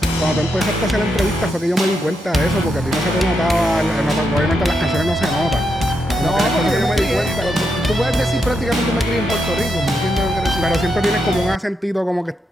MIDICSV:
0, 0, Header, 1, 5, 480
1, 0, Start_track
1, 0, Key_signature, 1, "minor"
1, 0, Tempo, 579710
1, 25, Time_signature, 4, 2, 24, 8
1, 9567, End_track
2, 0, Start_track
2, 0, Title_t, "Lead electric guitar"
2, 0, Program_c, 0, 29
2, 3875, Note_on_c, 0, 76, 84
2, 4351, Note_on_c, 0, 79, 88
2, 4358, Note_off_c, 0, 76, 0
2, 4789, Note_off_c, 0, 79, 0
2, 4820, Note_on_c, 0, 79, 107
2, 4884, Note_off_c, 0, 79, 0
2, 5064, Note_on_c, 0, 78, 92
2, 5745, Note_off_c, 0, 78, 0
2, 5783, Note_on_c, 0, 76, 89
2, 6113, Note_off_c, 0, 76, 0
2, 6143, Note_on_c, 0, 74, 78
2, 6494, Note_off_c, 0, 74, 0
2, 6497, Note_on_c, 0, 76, 77
2, 6943, Note_off_c, 0, 76, 0
2, 7696, Note_on_c, 0, 76, 84
2, 8175, Note_on_c, 0, 79, 88
2, 8191, Note_off_c, 0, 76, 0
2, 8645, Note_off_c, 0, 79, 0
2, 8655, Note_on_c, 0, 79, 109
2, 8895, Note_off_c, 0, 79, 0
2, 8898, Note_on_c, 0, 78, 101
2, 9436, Note_off_c, 0, 78, 0
2, 9436, Note_on_c, 0, 76, 101
2, 9567, Note_off_c, 0, 76, 0
2, 9567, End_track
3, 0, Start_track
3, 0, Title_t, "Overdriven electric guitar"
3, 0, Program_c, 1, 29
3, 19, Note_on_c, 1, 40, 98
3, 20, Note_on_c, 1, 47, 98
3, 24, Note_on_c, 1, 52, 106
3, 254, Note_off_c, 1, 40, 0
3, 254, Note_off_c, 1, 47, 0
3, 256, Note_off_c, 1, 52, 0
3, 268, Note_on_c, 1, 40, 67
3, 271, Note_on_c, 1, 47, 74
3, 457, Note_off_c, 1, 40, 0
3, 459, Note_off_c, 1, 47, 0
3, 503, Note_on_c, 1, 45, 81
3, 507, Note_on_c, 1, 52, 99
3, 509, Note_on_c, 1, 57, 89
3, 735, Note_off_c, 1, 45, 0
3, 737, Note_off_c, 1, 52, 0
3, 738, Note_off_c, 1, 57, 0
3, 739, Note_on_c, 1, 47, 87
3, 744, Note_on_c, 1, 54, 96
3, 748, Note_on_c, 1, 59, 94
3, 972, Note_off_c, 1, 47, 0
3, 975, Note_off_c, 1, 54, 0
3, 977, Note_off_c, 1, 59, 0
3, 980, Note_on_c, 1, 40, 87
3, 983, Note_on_c, 1, 47, 90
3, 985, Note_on_c, 1, 52, 103
3, 1213, Note_off_c, 1, 40, 0
3, 1214, Note_off_c, 1, 47, 0
3, 1215, Note_off_c, 1, 52, 0
3, 1941, Note_on_c, 1, 40, 94
3, 1945, Note_on_c, 1, 47, 113
3, 1946, Note_on_c, 1, 52, 114
3, 2170, Note_off_c, 1, 40, 0
3, 2174, Note_off_c, 1, 47, 0
3, 2174, Note_off_c, 1, 52, 0
3, 2180, Note_on_c, 1, 40, 69
3, 2183, Note_on_c, 1, 47, 83
3, 2370, Note_off_c, 1, 40, 0
3, 2372, Note_off_c, 1, 47, 0
3, 2421, Note_on_c, 1, 45, 93
3, 2424, Note_on_c, 1, 52, 105
3, 2426, Note_on_c, 1, 57, 87
3, 2651, Note_off_c, 1, 45, 0
3, 2652, Note_off_c, 1, 52, 0
3, 2653, Note_off_c, 1, 57, 0
3, 2655, Note_on_c, 1, 47, 79
3, 2660, Note_on_c, 1, 54, 84
3, 2663, Note_on_c, 1, 59, 91
3, 2884, Note_off_c, 1, 47, 0
3, 2887, Note_on_c, 1, 45, 82
3, 2890, Note_off_c, 1, 54, 0
3, 2892, Note_off_c, 1, 59, 0
3, 2895, Note_on_c, 1, 52, 98
3, 2895, Note_on_c, 1, 57, 101
3, 3602, Note_off_c, 1, 45, 0
3, 3602, Note_off_c, 1, 52, 0
3, 3607, Note_off_c, 1, 57, 0
3, 3607, Note_on_c, 1, 40, 90
3, 3612, Note_on_c, 1, 52, 93
3, 3614, Note_on_c, 1, 47, 99
3, 3833, Note_off_c, 1, 40, 0
3, 3840, Note_off_c, 1, 47, 0
3, 3841, Note_off_c, 1, 52, 0
3, 3843, Note_on_c, 1, 40, 96
3, 3849, Note_on_c, 1, 47, 91
3, 3851, Note_on_c, 1, 52, 106
3, 4073, Note_off_c, 1, 40, 0
3, 4077, Note_off_c, 1, 47, 0
3, 4077, Note_off_c, 1, 52, 0
3, 4086, Note_on_c, 1, 40, 63
3, 4088, Note_on_c, 1, 47, 85
3, 4305, Note_off_c, 1, 40, 0
3, 4306, Note_off_c, 1, 47, 0
3, 4321, Note_on_c, 1, 40, 71
3, 4323, Note_on_c, 1, 47, 71
3, 4543, Note_off_c, 1, 40, 0
3, 4544, Note_off_c, 1, 47, 0
3, 4567, Note_on_c, 1, 40, 66
3, 4567, Note_on_c, 1, 47, 74
3, 4786, Note_off_c, 1, 40, 0
3, 4786, Note_off_c, 1, 47, 0
3, 4806, Note_on_c, 1, 40, 69
3, 4807, Note_on_c, 1, 47, 76
3, 5025, Note_off_c, 1, 40, 0
3, 5026, Note_off_c, 1, 47, 0
3, 5045, Note_on_c, 1, 40, 65
3, 5048, Note_on_c, 1, 47, 70
3, 5265, Note_off_c, 1, 40, 0
3, 5266, Note_off_c, 1, 47, 0
3, 5286, Note_on_c, 1, 40, 81
3, 5290, Note_on_c, 1, 47, 83
3, 5293, Note_on_c, 1, 52, 102
3, 5513, Note_off_c, 1, 40, 0
3, 5515, Note_off_c, 1, 47, 0
3, 5519, Note_off_c, 1, 52, 0
3, 5523, Note_on_c, 1, 40, 68
3, 5525, Note_on_c, 1, 47, 89
3, 5744, Note_off_c, 1, 40, 0
3, 5745, Note_off_c, 1, 47, 0
3, 5766, Note_on_c, 1, 40, 64
3, 5769, Note_on_c, 1, 47, 84
3, 5986, Note_off_c, 1, 40, 0
3, 5987, Note_off_c, 1, 47, 0
3, 6010, Note_on_c, 1, 40, 74
3, 6013, Note_on_c, 1, 47, 81
3, 6228, Note_off_c, 1, 40, 0
3, 6229, Note_off_c, 1, 47, 0
3, 6250, Note_on_c, 1, 40, 72
3, 6252, Note_on_c, 1, 47, 84
3, 6468, Note_off_c, 1, 40, 0
3, 6469, Note_off_c, 1, 47, 0
3, 6490, Note_on_c, 1, 40, 67
3, 6494, Note_on_c, 1, 47, 75
3, 6708, Note_off_c, 1, 40, 0
3, 6710, Note_off_c, 1, 47, 0
3, 6734, Note_on_c, 1, 40, 73
3, 6740, Note_on_c, 1, 47, 84
3, 6950, Note_off_c, 1, 40, 0
3, 6954, Note_off_c, 1, 47, 0
3, 6974, Note_on_c, 1, 40, 68
3, 6979, Note_on_c, 1, 47, 68
3, 7191, Note_off_c, 1, 40, 0
3, 7193, Note_off_c, 1, 47, 0
3, 7216, Note_on_c, 1, 40, 78
3, 7218, Note_on_c, 1, 47, 87
3, 7222, Note_on_c, 1, 52, 96
3, 7442, Note_off_c, 1, 40, 0
3, 7443, Note_off_c, 1, 47, 0
3, 7444, Note_off_c, 1, 52, 0
3, 7456, Note_on_c, 1, 45, 83
3, 7463, Note_on_c, 1, 52, 100
3, 7465, Note_on_c, 1, 57, 106
3, 7682, Note_off_c, 1, 45, 0
3, 7685, Note_off_c, 1, 52, 0
3, 7686, Note_off_c, 1, 57, 0
3, 7691, Note_on_c, 1, 40, 98
3, 7696, Note_on_c, 1, 47, 91
3, 7699, Note_on_c, 1, 52, 98
3, 7919, Note_off_c, 1, 40, 0
3, 7922, Note_off_c, 1, 47, 0
3, 7923, Note_off_c, 1, 52, 0
3, 7934, Note_on_c, 1, 40, 70
3, 7939, Note_on_c, 1, 47, 87
3, 8151, Note_off_c, 1, 40, 0
3, 8154, Note_off_c, 1, 47, 0
3, 8181, Note_on_c, 1, 40, 59
3, 8184, Note_on_c, 1, 47, 86
3, 8396, Note_off_c, 1, 40, 0
3, 8397, Note_off_c, 1, 47, 0
3, 8421, Note_on_c, 1, 40, 68
3, 8424, Note_on_c, 1, 47, 79
3, 8636, Note_off_c, 1, 40, 0
3, 8637, Note_off_c, 1, 47, 0
3, 8661, Note_on_c, 1, 40, 68
3, 8664, Note_on_c, 1, 47, 84
3, 8876, Note_off_c, 1, 40, 0
3, 8878, Note_off_c, 1, 47, 0
3, 8897, Note_on_c, 1, 40, 67
3, 8897, Note_on_c, 1, 47, 74
3, 9114, Note_off_c, 1, 47, 0
3, 9115, Note_off_c, 1, 40, 0
3, 9137, Note_on_c, 1, 40, 82
3, 9141, Note_on_c, 1, 47, 90
3, 9144, Note_on_c, 1, 52, 93
3, 9365, Note_off_c, 1, 40, 0
3, 9367, Note_off_c, 1, 47, 0
3, 9368, Note_off_c, 1, 52, 0
3, 9377, Note_on_c, 1, 40, 71
3, 9381, Note_on_c, 1, 47, 81
3, 9567, Note_off_c, 1, 40, 0
3, 9567, Note_off_c, 1, 47, 0
3, 9567, End_track
4, 0, Start_track
4, 0, Title_t, "Picked electric bass"
4, 0, Program_c, 2, 34
4, 27, Note_on_c, 2, 28, 97
4, 248, Note_off_c, 2, 28, 0
4, 271, Note_on_c, 2, 28, 76
4, 490, Note_off_c, 2, 28, 0
4, 511, Note_on_c, 2, 33, 100
4, 730, Note_off_c, 2, 33, 0
4, 742, Note_on_c, 2, 35, 101
4, 965, Note_off_c, 2, 35, 0
4, 981, Note_on_c, 2, 28, 93
4, 1203, Note_off_c, 2, 28, 0
4, 1943, Note_on_c, 2, 28, 93
4, 2163, Note_off_c, 2, 28, 0
4, 2179, Note_on_c, 2, 28, 81
4, 2401, Note_off_c, 2, 28, 0
4, 2420, Note_on_c, 2, 33, 86
4, 2641, Note_off_c, 2, 33, 0
4, 2662, Note_on_c, 2, 35, 100
4, 2881, Note_off_c, 2, 35, 0
4, 2900, Note_on_c, 2, 33, 82
4, 3583, Note_off_c, 2, 33, 0
4, 3609, Note_on_c, 2, 28, 97
4, 3834, Note_off_c, 2, 28, 0
4, 3855, Note_on_c, 2, 28, 85
4, 4083, Note_off_c, 2, 28, 0
4, 4088, Note_on_c, 2, 28, 82
4, 4323, Note_off_c, 2, 28, 0
4, 4337, Note_on_c, 2, 28, 84
4, 4567, Note_off_c, 2, 28, 0
4, 4575, Note_on_c, 2, 28, 99
4, 4806, Note_off_c, 2, 28, 0
4, 4816, Note_on_c, 2, 28, 90
4, 5047, Note_off_c, 2, 28, 0
4, 5055, Note_on_c, 2, 28, 88
4, 5286, Note_off_c, 2, 28, 0
4, 5293, Note_on_c, 2, 35, 81
4, 5526, Note_off_c, 2, 35, 0
4, 5529, Note_on_c, 2, 28, 92
4, 5764, Note_off_c, 2, 28, 0
4, 5774, Note_on_c, 2, 28, 98
4, 6006, Note_off_c, 2, 28, 0
4, 6014, Note_on_c, 2, 28, 88
4, 6247, Note_off_c, 2, 28, 0
4, 6258, Note_on_c, 2, 28, 85
4, 6489, Note_off_c, 2, 28, 0
4, 6497, Note_on_c, 2, 28, 81
4, 6729, Note_off_c, 2, 28, 0
4, 6737, Note_on_c, 2, 28, 88
4, 6969, Note_off_c, 2, 28, 0
4, 6978, Note_on_c, 2, 28, 91
4, 7206, Note_off_c, 2, 28, 0
4, 7211, Note_on_c, 2, 35, 87
4, 7446, Note_off_c, 2, 35, 0
4, 7456, Note_on_c, 2, 33, 103
4, 7684, Note_off_c, 2, 33, 0
4, 7689, Note_on_c, 2, 28, 94
4, 7925, Note_off_c, 2, 28, 0
4, 7941, Note_on_c, 2, 28, 99
4, 8170, Note_off_c, 2, 28, 0
4, 8175, Note_on_c, 2, 28, 91
4, 8409, Note_off_c, 2, 28, 0
4, 8417, Note_on_c, 2, 28, 94
4, 8651, Note_off_c, 2, 28, 0
4, 8656, Note_on_c, 2, 28, 92
4, 8891, Note_off_c, 2, 28, 0
4, 8897, Note_on_c, 2, 28, 90
4, 9131, Note_off_c, 2, 28, 0
4, 9137, Note_on_c, 2, 35, 82
4, 9372, Note_off_c, 2, 35, 0
4, 9381, Note_on_c, 2, 28, 96
4, 9567, Note_off_c, 2, 28, 0
4, 9567, End_track
5, 0, Start_track
5, 0, Title_t, "Drums"
5, 27, Note_on_c, 9, 36, 112
5, 27, Note_on_c, 9, 49, 104
5, 109, Note_off_c, 9, 36, 0
5, 110, Note_off_c, 9, 49, 0
5, 505, Note_on_c, 9, 46, 67
5, 509, Note_on_c, 9, 38, 119
5, 588, Note_off_c, 9, 46, 0
5, 592, Note_off_c, 9, 38, 0
5, 744, Note_on_c, 9, 36, 99
5, 827, Note_off_c, 9, 36, 0
5, 983, Note_on_c, 9, 36, 108
5, 986, Note_on_c, 9, 46, 67
5, 1066, Note_off_c, 9, 36, 0
5, 1069, Note_off_c, 9, 46, 0
5, 1463, Note_on_c, 9, 46, 59
5, 1467, Note_on_c, 9, 38, 109
5, 1546, Note_off_c, 9, 46, 0
5, 1550, Note_off_c, 9, 38, 0
5, 1943, Note_on_c, 9, 36, 121
5, 1947, Note_on_c, 9, 46, 67
5, 2025, Note_off_c, 9, 36, 0
5, 2029, Note_off_c, 9, 46, 0
5, 2421, Note_on_c, 9, 46, 60
5, 2425, Note_on_c, 9, 38, 117
5, 2504, Note_off_c, 9, 46, 0
5, 2508, Note_off_c, 9, 38, 0
5, 2660, Note_on_c, 9, 36, 101
5, 2743, Note_off_c, 9, 36, 0
5, 2900, Note_on_c, 9, 36, 113
5, 2900, Note_on_c, 9, 46, 63
5, 2983, Note_off_c, 9, 36, 0
5, 2983, Note_off_c, 9, 46, 0
5, 3382, Note_on_c, 9, 38, 59
5, 3465, Note_off_c, 9, 38, 0
5, 3616, Note_on_c, 9, 45, 96
5, 3699, Note_off_c, 9, 45, 0
5, 3733, Note_on_c, 9, 43, 85
5, 3816, Note_off_c, 9, 43, 0
5, 3854, Note_on_c, 9, 46, 72
5, 3856, Note_on_c, 9, 36, 110
5, 3937, Note_off_c, 9, 46, 0
5, 3938, Note_off_c, 9, 36, 0
5, 4093, Note_on_c, 9, 46, 52
5, 4176, Note_off_c, 9, 46, 0
5, 4332, Note_on_c, 9, 46, 77
5, 4336, Note_on_c, 9, 38, 112
5, 4414, Note_off_c, 9, 46, 0
5, 4418, Note_off_c, 9, 38, 0
5, 4575, Note_on_c, 9, 36, 79
5, 4577, Note_on_c, 9, 46, 49
5, 4658, Note_off_c, 9, 36, 0
5, 4660, Note_off_c, 9, 46, 0
5, 4815, Note_on_c, 9, 36, 74
5, 4818, Note_on_c, 9, 46, 67
5, 4897, Note_off_c, 9, 36, 0
5, 4901, Note_off_c, 9, 46, 0
5, 5052, Note_on_c, 9, 46, 63
5, 5054, Note_on_c, 9, 36, 83
5, 5135, Note_off_c, 9, 46, 0
5, 5137, Note_off_c, 9, 36, 0
5, 5292, Note_on_c, 9, 46, 78
5, 5296, Note_on_c, 9, 38, 106
5, 5375, Note_off_c, 9, 46, 0
5, 5379, Note_off_c, 9, 38, 0
5, 5535, Note_on_c, 9, 46, 54
5, 5617, Note_off_c, 9, 46, 0
5, 5777, Note_on_c, 9, 36, 121
5, 5780, Note_on_c, 9, 46, 82
5, 5860, Note_off_c, 9, 36, 0
5, 5863, Note_off_c, 9, 46, 0
5, 6020, Note_on_c, 9, 46, 52
5, 6103, Note_off_c, 9, 46, 0
5, 6260, Note_on_c, 9, 46, 76
5, 6264, Note_on_c, 9, 38, 104
5, 6343, Note_off_c, 9, 46, 0
5, 6347, Note_off_c, 9, 38, 0
5, 6498, Note_on_c, 9, 36, 85
5, 6498, Note_on_c, 9, 46, 50
5, 6581, Note_off_c, 9, 36, 0
5, 6581, Note_off_c, 9, 46, 0
5, 6737, Note_on_c, 9, 36, 82
5, 6739, Note_on_c, 9, 46, 68
5, 6820, Note_off_c, 9, 36, 0
5, 6821, Note_off_c, 9, 46, 0
5, 6978, Note_on_c, 9, 36, 87
5, 6981, Note_on_c, 9, 46, 58
5, 7061, Note_off_c, 9, 36, 0
5, 7063, Note_off_c, 9, 46, 0
5, 7219, Note_on_c, 9, 46, 58
5, 7224, Note_on_c, 9, 38, 90
5, 7302, Note_off_c, 9, 46, 0
5, 7306, Note_off_c, 9, 38, 0
5, 7458, Note_on_c, 9, 36, 115
5, 7462, Note_on_c, 9, 46, 53
5, 7541, Note_off_c, 9, 36, 0
5, 7545, Note_off_c, 9, 46, 0
5, 7701, Note_on_c, 9, 46, 76
5, 7784, Note_off_c, 9, 46, 0
5, 7937, Note_on_c, 9, 46, 55
5, 8020, Note_off_c, 9, 46, 0
5, 8178, Note_on_c, 9, 46, 70
5, 8182, Note_on_c, 9, 38, 118
5, 8261, Note_off_c, 9, 46, 0
5, 8265, Note_off_c, 9, 38, 0
5, 8415, Note_on_c, 9, 46, 47
5, 8417, Note_on_c, 9, 36, 75
5, 8498, Note_off_c, 9, 46, 0
5, 8500, Note_off_c, 9, 36, 0
5, 8657, Note_on_c, 9, 36, 77
5, 8657, Note_on_c, 9, 46, 70
5, 8740, Note_off_c, 9, 36, 0
5, 8740, Note_off_c, 9, 46, 0
5, 8896, Note_on_c, 9, 46, 52
5, 8897, Note_on_c, 9, 36, 85
5, 8979, Note_off_c, 9, 46, 0
5, 8980, Note_off_c, 9, 36, 0
5, 9139, Note_on_c, 9, 46, 75
5, 9143, Note_on_c, 9, 38, 103
5, 9222, Note_off_c, 9, 46, 0
5, 9226, Note_off_c, 9, 38, 0
5, 9378, Note_on_c, 9, 46, 57
5, 9460, Note_off_c, 9, 46, 0
5, 9567, End_track
0, 0, End_of_file